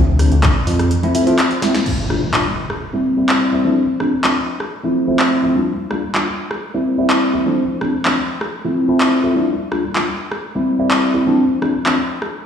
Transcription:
Already playing: analog synth bass D2
0.19 tine electric piano F3 A3 C4 D4, cross-stick, open hi-hat
0.32 analog synth bass D2, closed hi-hat
0.43 analog synth bass D2, tine electric piano F3 A3 C4 D4, kick, clap, closed hi-hat
0.67 analog synth bass F2, open hi-hat
0.79 cross-stick, closed hi-hat
0.91 closed hi-hat
1.03 tine electric piano F3 A3 C4 E4, closed hi-hat
1.14 tine electric piano F3 A3 C4 E4, open hi-hat
1.26 tine electric piano F3 A3 C4 F4, closed hi-hat
1.39 clap, closed hi-hat
1.51 closed hi-hat
1.62 tine electric piano G3 A#3 C4 E4, snare, open hi-hat
1.75 snare, closed hi-hat
1.86 crash, impact
2.09 tine electric piano G3 A#3 D4 F4, cross-stick
2.33 tine electric piano G3 A#3 D4 F4, clap
2.70 cross-stick
2.93 tine electric piano G3 A#3 C4 E4
3.17 tine electric piano G3 A#3 C4 E4
3.29 clap
3.52 tine electric piano G3 A#3 C4 E4
3.64 tine electric piano F3 A3 C4 D4
4.00 tine electric piano F3 A3 C4 D4, cross-stick
4.24 tine electric piano F3 A3 C4 D4, clap
4.60 cross-stick
4.83 tine electric piano F3 A3 C4 E4
5.07 tine electric piano F3 A3 C4 E4
5.19 clap
5.43 tine electric piano F3 A3 C4 E4
5.55 tine electric piano G3 A#3 D4 F4
5.90 tine electric piano G3 A#3 D4 F4, cross-stick
6.14 tine electric piano G3 A#3 D4 F4, clap
6.51 cross-stick
6.74 tine electric piano G3 A#3 C4 E4
6.98 tine electric piano G3 A#3 C4 E4
7.10 clap
7.33 tine electric piano G3 A#3 C4 E4
7.46 tine electric piano F3 A3 C4 D4
7.81 tine electric piano F3 A3 C4 D4, cross-stick
8.05 tine electric piano F3 A3 C4 D4, clap
8.41 cross-stick
8.64 tine electric piano F3 A3 C4 E4
8.88 tine electric piano F3 A3 C4 E4
9.01 clap
9.24 tine electric piano F3 A3 C4 E4
9.36 tine electric piano G3 A#3 D4 F4
9.71 tine electric piano G3 A#3 D4 F4, cross-stick
9.95 tine electric piano G3 A#3 D4 F4, clap
10.31 cross-stick
10.55 tine electric piano G3 A#3 C4 E4
10.79 tine electric piano G3 A#3 C4 E4
10.91 clap
11.14 tine electric piano G3 A#3 C4 E4
11.26 tine electric piano F3 A3 C4 D4
11.62 tine electric piano F3 A3 C4 D4, cross-stick
11.85 tine electric piano F3 A3 C4 D4, clap
12.22 cross-stick

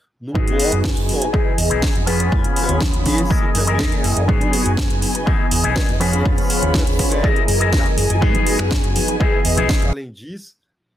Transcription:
0.34 fingered electric bass G#2, analog polysynth F#3 B3 D#4 G#4, clean electric guitar B3 F#4 G#4, violin section F#4 B4 G#5, kick
0.48 closed hi-hat
0.59 open hi-hat
0.72 fingered electric bass F#2, closed hi-hat
0.84 kick, snare
0.97 fingered electric bass F#2, closed hi-hat
1.09 open hi-hat
1.21 muted clean electric guitar stroke, closed hi-hat
1.33 analog polysynth E3 B3 G#4 D#5, clean electric guitar D#4 E4 G#4, violin section D#5, kick
1.58 fingered electric bass E2, open hi-hat
1.70 fingered electric bass B1, clean electric guitar D#4 E4 G#4, closed hi-hat
1.82 kick, snare
1.95 fingered electric bass F2, closed hi-hat
2.06 analog polysynth F3 B3 C#4 G#4, clean electric guitar C#4 F4 B4, violin section F4 C#5 B5, open hi-hat
2.20 closed hi-hat
2.32 fingered electric bass F2, kick
2.44 closed hi-hat
2.56 open hi-hat
2.69 fingered electric bass D#2, closed hi-hat
2.81 kick, snare
2.94 fingered electric bass D#2, closed hi-hat
3.06 kick, open hi-hat
3.18 muted clean electric guitar stroke, closed hi-hat
3.29 analog polysynth E3 A#3 G#4 D#5, clean electric guitar D#4 E4 G#4 A#4, violin section A#4 D#5 G#5, kick
3.55 fingered electric bass F#2, open hi-hat
3.67 clean electric guitar D#4 E4 G#4 A#4, closed hi-hat
3.79 fingered electric bass E2, kick, snare
3.92 closed hi-hat
4.04 fingered electric bass F#2, open hi-hat
4.16 fingered electric bass F#2, muted clean electric guitar stroke, closed hi-hat
4.28 fingered electric bass G#2, analog polysynth F#3 B3 D#4 G#4, clean electric guitar B3 F#4 G#4, violin section F#4 B4, kick
4.41 closed hi-hat
4.53 open hi-hat
4.65 fingered electric bass F#2, closed hi-hat
4.77 kick, snare
4.90 fingered electric bass F#2, closed hi-hat
5.02 open hi-hat
5.14 muted clean electric guitar stroke, closed hi-hat
5.26 analog polysynth E3 B3 G#4 D#5, clean electric guitar D#4 E4 G#4, violin section D#5, kick
5.51 fingered electric bass E2, open hi-hat
5.63 fingered electric bass B1, clean electric guitar D#4 E4 G#4, closed hi-hat
5.76 kick, snare
5.88 fingered electric bass F2, closed hi-hat
6.00 analog polysynth F3 B3 C#4 G#4, clean electric guitar C#4 F4 B4, violin section F4 C#5 B5, open hi-hat
6.13 closed hi-hat
6.25 fingered electric bass F2, kick
6.38 closed hi-hat
6.50 open hi-hat
6.62 fingered electric bass D#2, closed hi-hat
6.74 kick, snare
6.87 fingered electric bass D#2, closed hi-hat
6.99 kick, open hi-hat
7.11 muted clean electric guitar stroke, closed hi-hat
7.23 analog polysynth E3 A#3 G#4 D#5, clean electric guitar D#4 E4 G#4 A#4, violin section A#4 D#5 G#5, kick
7.36 closed hi-hat
7.48 fingered electric bass F#2, open hi-hat
7.60 clean electric guitar D#4 E4 G#4 A#4, closed hi-hat
7.73 fingered electric bass E2, kick, snare
7.86 closed hi-hat
7.97 fingered electric bass F#2, open hi-hat
8.10 fingered electric bass F#2, muted clean electric guitar stroke, closed hi-hat
8.21 fingered electric bass G#2, analog polysynth F#3 B3 D#4 G#4, clean electric guitar B3 F#4 G#4, violin section F#4 B4, kick, tambourine
8.34 closed hi-hat, tambourine, high conga
8.47 open hi-hat, tambourine
8.59 fingered electric bass F#2, finger snap, tambourine
8.71 kick, snare
8.83 fingered electric bass F#2, closed hi-hat
8.95 open hi-hat, tambourine, high conga
9.08 muted clean electric guitar stroke, closed hi-hat, tambourine
9.20 analog polysynth E3 B3 G#4 D#5, clean electric guitar D#4 E4 G#4, violin section D#5, kick, tambourine
9.32 tambourine
9.45 fingered electric bass E2, open hi-hat, tambourine
9.57 fingered electric bass B1, clean electric guitar D#4 E4 G#4, closed hi-hat, tambourine, high conga
9.69 kick, snare
9.82 fingered electric bass F2, closed hi-hat

